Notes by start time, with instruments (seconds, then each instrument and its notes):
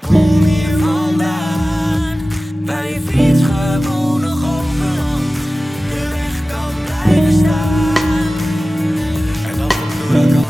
0.10 fm electric piano G#2 E3 F#3
0.15 fm electric piano D#4
3.14 fm electric piano C3 D3 B3
3.19 fm electric piano E3 D4
7.05 fm electric piano G#2 E3 F#3
7.11 fm electric piano D4
7.17 fm electric piano D#4
7.96 cross-stick
9.70 cross-stick
10.09 fm electric piano C3 E3 B3
10.15 fm electric piano D4